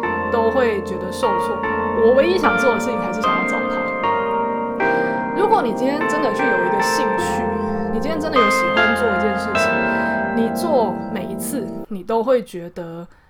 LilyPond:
\new Staff \with { instrumentName = "Church bells" } { \time 3/4 \key d \minor \tempo 4 = 76 << { <a' a''>4. <bes' bes''>8 <a' a''>4 | <d'' d'''>4 <c'' c'''>4 <bes' bes''>4 | <g' g''>4. <a' a''>8 <g' g''>8 <a' a''>8~ | <a' a''>4. <c'' c'''>8 <f'' f'''>4 |
<e'' e'''>2~ <e'' e'''>8 r8 | } \\ { <f d'>2 <f d'>4 | <g d' bes'>2 <g d'>4 | <c' e' bes'>2. | <f f' a'>2 <f f' a'>4 |
<g e' bes'>2. | } >> }